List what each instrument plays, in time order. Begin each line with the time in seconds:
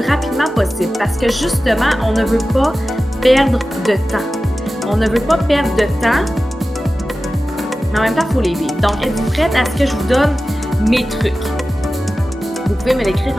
Already playing: analog synth pad E3 B3 G4 F#5, synth keys E4 G4 B4 D5
0.08 handpan G4, kick, djembe tone, shaker
0.22 handpan D4, synth keys E4 G4 B4 D5, closed hi-hat, shaker
0.32 handpan A4, djembe tone, shaker
0.46 closed hi-hat, shaker
0.56 analog synth bass A1, handpan A3, analog synth pad A3 C#5, synth keys E4 A4 B4 C#5, kick, djembe tone, shaker
0.70 closed hi-hat
0.80 handpan A3, djembe tone, shaker
0.95 synth keys E4 A4 B4 F#5, closed hi-hat, shaker
1.05 analog synth bass E1, kick, djembe tone, shaker
1.19 closed hi-hat
1.29 handpan E4, cross-stick, djembe slap, djembe tone, shaker
1.43 handpan E3, synth keys E4 A4 B4 C#5, closed hi-hat, shaker
1.53 analog synth bass A1, handpan C#4, kick, djembe tone, shaker
1.67 handpan E4, shaker
1.77 handpan G3, synth keys E4 A4 B4 C#5, djembe tone, shaker
1.91 handpan A3, cross-stick, closed hi-hat, djembe slap, shaker
2.02 handpan C#4, kick, djembe tone, shaker
2.16 handpan G3, synth keys E4 A4 B4 C#5, closed hi-hat, shaker
2.26 analog synth bass A1, handpan C#4, djembe tone, shaker
2.40 closed hi-hat, shaker
2.50 analog synth bass A1, handpan A3, synth keys E4 A4 B4 C#5, kick, djembe tone, shaker
2.64 closed hi-hat, shaker
2.74 handpan A3, kick, djembe tone, shaker
2.88 synth keys E4 A4 B4 F#5, closed hi-hat, shaker
2.98 analog synth bass E1, kick, djembe tone, shaker
3.13 closed hi-hat, shaker
3.23 handpan E4, cross-stick, djembe slap, djembe tone, shaker
3.37 handpan E3, synth keys E4 A4 B4 C#5, closed hi-hat, shaker
3.46 handpan C#4, kick, djembe tone, shaker
3.61 handpan E4, cross-stick, closed hi-hat, djembe slap, shaker
3.71 handpan E3, djembe slap, djembe tone, shaker
3.85 synth keys E4 A4 B4 C#5, handpan A4, cross-stick, closed hi-hat, shaker
3.95 handpan A3, kick, djembe tone, shaker
4.09 handpan A3, synth keys E4 A4 B4 C#5, closed hi-hat, shaker
4.19 handpan C#4, djembe tone, shaker
4.33 handpan A3, synth keys E4 A4 B4 C#5, closed hi-hat, shaker
4.43 analog synth bass B1, analog synth pad D3, handpan B3, synth keys D4 F#4 B4 C#5, kick, djembe tone, shaker
4.58 closed hi-hat
4.66 handpan B3, high conga, djembe tone, shaker
4.82 synth keys D4 F#4 B4 E5, closed hi-hat, shaker
4.91 analog synth bass F#1, kick, djembe tone, shaker
5.06 closed hi-hat, high conga
5.16 handpan F#4, cross-stick, djembe slap, high conga, djembe tone, shaker
5.30 handpan F#3, synth keys D4 F#4 B4 C#5, closed hi-hat, shaker
5.40 analog synth bass B1, handpan D4, kick, djembe tone, shaker
5.55 handpan F#4, low conga, shaker
5.64 handpan A3, synth keys D4 F#4 B4 C#5, djembe tone, low conga, shaker
5.78 handpan B3, cross-stick, closed hi-hat, djembe slap, high conga, shaker
5.88 handpan D4, kick, djembe tone, shaker
6.03 handpan A3, synth keys D4 F#4 B4 C#5, closed hi-hat, shaker
6.12 analog synth bass B1, handpan E4, high conga, djembe tone, shaker
6.26 closed hi-hat, shaker
6.36 analog synth bass B1, handpan B3, synth keys D4 F#4 B4 C#5, kick, djembe tone, shaker
6.51 closed hi-hat
6.61 handpan B3, kick, high conga, djembe tone, shaker
6.75 synth keys D4 F#4 B4 E5, closed hi-hat, shaker
6.85 analog synth bass F#1, kick, djembe tone, shaker
6.99 closed hi-hat, high conga
7.09 handpan F#4, cross-stick, djembe slap, high conga, djembe tone, low conga, shaker
7.24 handpan F#3, synth keys D4 F#4 B4 C#5, closed hi-hat, shaker
7.34 handpan D4, kick, djembe tone, shaker
7.47 handpan F#4, djembe slap, shaker
7.58 handpan A3, synth keys D4 F#4 B4 C#5, djembe slap, djembe tone, high conga, shaker
7.72 handpan B3, cross-stick, closed hi-hat, shaker
7.82 handpan D4, kick, djembe tone, shaker
7.96 handpan A3, synth keys D4 F#4 B4 C#5, closed hi-hat, high conga, low conga, shaker
8.06 handpan E4, djembe tone, shaker
8.20 closed hi-hat, high conga, shaker
8.30 analog synth bass D2, analog synth pad A3 E4 F#5, synth keys D4 F#4 A4 D5, handpan D4, kick, djembe tone, shaker
8.45 closed hi-hat
8.54 handpan D4, high conga, djembe tone, shaker
8.68 synth keys D4 F#4 A4 F#5, closed hi-hat, shaker
8.78 analog synth bass D1, kick, djembe tone, shaker
8.93 closed hi-hat, high conga
9.03 handpan A4, cross-stick, djembe slap, high conga, djembe tone, shaker
9.17 handpan A3, synth keys D4 F#4 A4 D5, closed hi-hat, shaker
9.27 analog synth bass D2, handpan F#4, kick, djembe tone, shaker
9.41 handpan A4, low conga, shaker
9.51 handpan C#4, synth keys D4 F#4 A4 D5, djembe tone, low conga, shaker
9.66 handpan D4, cross-stick, closed hi-hat, djembe slap, high conga, shaker
9.76 handpan F#4, kick, djembe tone, shaker
9.90 handpan C#4, synth keys D4 F#4 A4 D5, closed hi-hat, shaker
9.99 analog synth bass D2, handpan F#4, high conga, djembe tone, shaker
10.14 closed hi-hat, shaker
10.23 analog synth bass D2, handpan D4, synth keys D4 F#4 A4 D5, kick, djembe tone, shaker
10.38 closed hi-hat, shaker
10.48 handpan D4, kick, djembe tone, high conga, shaker
10.62 synth keys D4 F#4 A4 F#5, closed hi-hat, shaker
10.72 analog synth bass D1, kick, djembe tone, shaker
10.86 closed hi-hat, high conga, shaker
10.96 handpan A4, cross-stick, djembe slap, djembe tone, high conga, low conga, shaker
11.11 handpan A3, synth keys D4 F#4 A4 D5, closed hi-hat, shaker
11.21 analog synth bass D2, handpan F#4, kick, djembe tone, shaker
11.35 handpan A4, djembe slap, shaker
11.44 handpan C#4, synth keys D4 F#4 A4 D5, djembe slap, djembe tone, high conga, shaker
11.59 handpan F#4, cross-stick, closed hi-hat, shaker
11.69 handpan F#4, kick, djembe tone, shaker
11.83 synth keys D4 F#4 A4 D5, handpan D4, closed hi-hat, high conga, low conga, shaker
11.93 analog synth bass F#2, handpan C#5, djembe tone, shaker
12.08 closed hi-hat, high conga, shaker
12.18 analog synth bass E2, analog synth pad E3 B3 G4, handpan E4, synth keys E4 G4 B4 D5, kick, djembe tone, shaker
12.32 handpan E4, closed hi-hat
12.41 handpan E4, high conga, djembe tone, shaker
12.56 synth keys E4 G4 B4 F#5, closed hi-hat, shaker
12.66 analog synth bass E1, kick, djembe tone, shaker
12.79 closed hi-hat, high conga
12.90 handpan B4, cross-stick, djembe slap, high conga, djembe tone, shaker
13.05 handpan B3, synth keys E4 G4 B4 D5, closed hi-hat, shaker
13.14 analog synth bass E2, handpan G4, kick, djembe tone, shaker
13.29 handpan B4, low conga, shaker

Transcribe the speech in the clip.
rapidement possible. Parce que justement, on ne veut pas perdre de temps. On ne veut pas perdre de temps, mais en même temps, il faut les vivre. Donc, êtes-vous prête à ce que je vous donne mes trucs? Vous pouvez me l'écrire